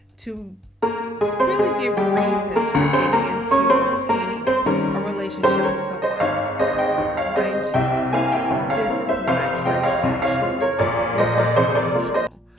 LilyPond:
<<
  \new Staff \with { instrumentName = "Honky-tonk piano" } { \time 2/4 \key aes \major \tempo 4 = 78 r4 <bes bes' bes''>8 <aes aes' aes''>16 <c' c'' c'''>16 | <aes aes' aes''>8 <g g' g''>16 <aes aes' aes''>8 <bes bes' bes''>8 <c' c'' c'''>16 | <bes bes' bes''>8 <des' des'' des'''>16 <c' c'' c'''>8 <bes bes' bes''>8 <c' c'' c'''>16 | r4 <g' c''>16 <bes' des''>8 <c'' ees''>16 |
<des'' f''>8 <c'' ees''>16 <ees'' g''>8 <des'' f''>16 <c'' ees''>8 | <e'' g''>8 <f'' aes''>16 <e'' g''>8 <des'' f''>8 <c'' e''>16 | <c'' f''>8 <ees'' g''>16 <des'' f''>8 <des'' f''>8 <bes' des''>16 | <bes' d''>8 <c'' ees''>16 <bes' d''>16 <aes' c''>16 <bes' d''>8 <c'' ees''>16 | }
  \new Staff \with { instrumentName = "Honky-tonk piano" } { \clef bass \time 2/4 \key aes \major r2 | r4. <d, d>8 | r2 | <ees g des' bes'>8 r8 <ees g des' bes'>8 r8 |
<aes,, aes,>8 <aes c' aes'>8 <ees, ees>8 <aes c' aes'>8 | <c, c>8 <bes c' e'>8 <g,, g,>8 <bes c' e'>8 | <f,, f,>8 <aes c' f'>8 <c, c>8 <aes c' f'>8 | <bes,, bes,>8 <aes bes f'>8 <f,, f,>8 <aes bes f'>8 | }
>>